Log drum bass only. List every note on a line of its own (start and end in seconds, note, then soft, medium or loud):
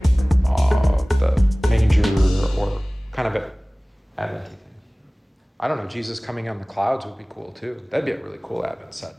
0.05 0.28 C2 medium
0.31 0.54 C2 loud
0.58 1.04 C2 loud
1.11 1.34 C2 loud
1.37 1.49 G1 medium
1.64 1.76 A#1 loud
1.77 1.89 C2 medium
1.90 2.02 C2 loud
2.17 5.91 G1 loud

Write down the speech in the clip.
uh, the manger or kind of a Advent. I don't know. Jesus coming on the clouds would be cool too. That'd be a really cool Advent set.